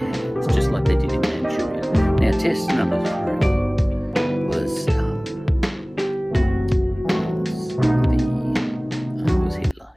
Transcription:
Already playing: B2 A3 B3 D4 E4 B4
0.00 C4 A4
0.13 snare, closed hi-hat
0.36 B3 G4
0.46 C2 D#3 A#3 C4, kick
0.50 F#4, closed hi-hat
0.57 G4
0.85 D4 A#4, kick, closed hi-hat
1.08 D#4 C5, closed hi-hat
1.23 finger snap, snare, closed hi-hat
1.44 G4 D#5
1.58 F4 D5, closed hi-hat
1.82 D#4 C5, closed hi-hat
1.92 F1 F3 A3 D#4, kick, closed hi-hat
1.98 G4
2.18 kick
2.32 A5, closed hi-hat
2.68 G5, finger snap, snare, closed hi-hat
2.91 F4 D5
3.04 G4 D#5 F5, snare, closed hi-hat
3.27 D#4 C5
3.40 G1 D3 G3 B3 D5, kick, closed hi-hat
3.45 F#4
3.78 kick, closed hi-hat
4.13 D3 G3 B3 B4, finger snap, snare, closed hi-hat
4.18 E4
4.52 closed hi-hat
4.76 closed hi-hat
4.88 A1 A4, kick, closed hi-hat
5.26 closed hi-hat
5.48 kick
5.63 finger snap, snare, closed hi-hat
5.98 G4, snare, closed hi-hat
6.31 E3 A3 C4 F#4, kick
6.35 F#1 E4, closed hi-hat
6.43 F#4
6.71 kick, closed hi-hat
7.05 E3 G3 C4
7.09 A3 F#4, finger snap, snare, closed hi-hat
7.46 closed hi-hat
7.70 closed hi-hat
7.78 C3 A3 B3
7.82 B1 D#4, closed hi-hat
8.04 kick
8.19 closed hi-hat
8.55 finger snap, snare, closed hi-hat
8.91 snare, closed hi-hat
9.24 E2 E3 F#3 D4, kick
9.29 G3 F#4, closed hi-hat
9.64 kick, closed hi-hat

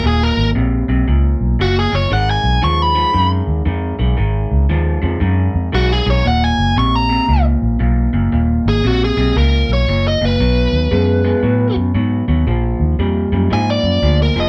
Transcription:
0.03 D#1 D#2 A#2 G#4
0.23 A#4
0.37 G#1
0.55 A#1 D#2 C3
0.88 B1 D#2 C3
1.07 C#2 D#2 A#2
1.41 B1
1.59 F#1 D#2 A#2 F#4
1.79 G#4
1.92 F#1 D#2 A#2 C#5
2.11 G#1 G#2 D#3 F#5
2.31 G#5
2.44 B1
2.62 D#2 G#2 F3 C#6
2.82 B5
2.95 G#2 F3
3.13 F#2 G#2 D#3
3.47 D#2
3.65 F2 G#2 D#3
3.99 B1 G#2 D#3
4.17 G#1 G#2 D#3
4.51 C#2
4.69 D#2 G#2 F3
5.02 F2 G#2 F3
5.20 F#2 G#2 D#3
5.54 F2
5.72 B1 G#2 D#3 F#4
5.93 G#4
6.06 B1 G#2 D#3
6.10 C#5
6.25 D#1 D#2 A#2 F#5
6.44 G#5
6.58 F#1
6.76 A#1 D#2 C3 C#6
6.96 A#5
7.09 D#2 C3
7.28 C#2 D#2 A#2
7.62 A#1
7.79 B1 D#2 A#2
8.13 F#1 D#2 A#2
8.32 D#1 D#2 A#2
8.65 G#1 G#4
8.84 A#1 D#2 C3 F#4
9.04 G#4
9.17 B1 D#2 C3
9.36 C#2 D#2 A#2 A#4
9.69 B1
9.73 C#5
9.88 F#1 D#2 A#2
10.08 D#5
10.21 F#1 D#2 A#2
10.25 B4
10.39 B1 B2 F#3
10.72 D#2
10.91 F#2 B2 G#3
11.24 B2 G#3
11.43 A2 B2 F#3
11.76 F#2
11.95 G#2 B2 F#3
12.28 D#2 B2 F#3
12.47 A#1 A#2 F3
12.80 D#2
12.99 F2 A#2 G3
13.32 F#2 A#2 G3
13.50 G#2 A#2 F3 G#5
13.70 D5
13.83 F#2
14.02 D2 A#2 F3
14.22 A#4
14.36 F1 A#2 F3
14.40 D#5

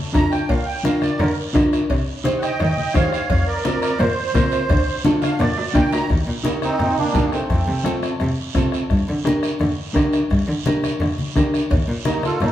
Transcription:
0.13 F2 D4 F4 A4 A#5, bombo low, bombo rim, high conga, low conga, low timbale, short guiro
0.32 G5, bombo rim, short guiro
0.49 A#2 F5, bombo low, bombo rim, cowbell, high conga, long guiro
0.66 G5
0.84 D4 F4 A#4 F5, bombo rim, high conga, short guiro
1.02 D5, bombo rim, high conga, short guiro
1.18 D3 A#4, bombo rim, cowbell, high conga, low conga, long guiro
1.54 D3 D4 F4 A#4, bombo low, bombo rim, high conga, low conga, low timbale, short guiro
1.73 bombo rim, short guiro
1.90 C3, bombo low, bombo rim, cowbell, high conga, long guiro
2.24 D#4 G4 C5, bombo rim, high conga, short guiro
2.39 D#5 F#5 G5, short guiro
2.43 bombo rim
2.60 D#3 D#5 G5, bombo rim, cowbell, high conga, low conga, long guiro
2.77 D#5 G5, high conga
2.93 D#3 D#4 G4 C5 C#5 F5, bombo low, bombo rim, high conga, low conga, low timbale, short guiro
3.12 C#5 F5, bombo rim, short guiro
3.30 F2 C#5 F5, bombo low, bombo rim, cowbell, high conga, low conga, long guiro
3.46 A#4 D5
3.64 C4 F4 A#4 D5, bombo rim, high conga, short guiro
3.81 A#4 D5, bombo rim, short guiro
3.99 A#2 C5, bombo rim, cowbell, high conga, low conga, long guiro
4.34 A#2 C4 F4 A#4, bombo low, bombo rim, high conga, short guiro
4.51 bombo rim, short guiro
4.69 D2, bombo low, bombo rim, cowbell, high conga, low conga, long guiro
5.04 D4 F4 A4, bombo rim, high conga, short guiro
5.22 F5, bombo rim, high conga, high timbale, short guiro
5.39 A#2 D5, bombo rim, cowbell, high conga, low conga, high timbale, long guiro
5.57 low timbale
5.69 F#5
5.74 A#2 D4 F4 A#4 G5, bombo low, bombo rim, high conga, short guiro
5.92 A#5, bombo rim, low timbale, short guiro
6.10 D#2, bombo low, bombo rim, high conga, long guiro
6.27 A#2
6.44 G3 A#3 D#4 G4 A#4, bombo rim, high conga, short guiro
6.62 C4 D#4, bombo rim, high conga, short guiro
6.79 A#2, bombo rim, high conga, low conga, long guiro
6.98 A#3 D4, high conga
7.14 A#2 D#4 G4 A#4, bombo low, bombo rim, high conga, low conga, short guiro
7.32 A3 C4, bombo rim, short guiro
7.50 F2, bombo low, bombo rim, high conga, low conga, long guiro
7.67 C3
7.84 C4 F4 A4, bombo rim, high conga, short guiro
8.03 bombo rim, short guiro
8.20 C3, bombo rim, high conga, low conga, long guiro
8.55 C3 C4 F4 A4, bombo low, bombo rim, high conga, low conga, short guiro
8.72 bombo rim, short guiro
8.90 G2, bombo low, bombo rim, high conga, low conga, long guiro
9.08 D3
9.25 D4 G4 A#4, bombo rim, high conga, short guiro
9.43 bombo rim, short guiro
9.60 D3, bombo rim, high conga, low conga, long guiro
9.94 D3 D4 G4 A#4, bombo low, bombo rim, high conga, short guiro
10.13 bombo rim, short guiro
10.31 G2, bombo low, bombo rim, high conga, low conga, long guiro
10.48 D3
10.66 D4 G4 A#4, bombo rim, high conga, short guiro
10.83 bombo rim, high conga, short guiro
11.00 D3, bombo rim, high conga, low conga, long guiro
11.18 high conga
11.36 D3 D4 G4 A#4, bombo low, bombo rim, high conga, short guiro
11.54 bombo rim, short guiro
11.71 D#2, bombo low, bombo rim, cowbell, high conga, low conga, long guiro
11.88 A#2
12.05 A#3 D#4 G4 A#4, bombo rim, high conga, short guiro
12.23 F4 A4, bombo rim, high conga, short guiro
12.40 A#2 D#4 A4, bombo rim, cowbell, high conga, low conga, long guiro

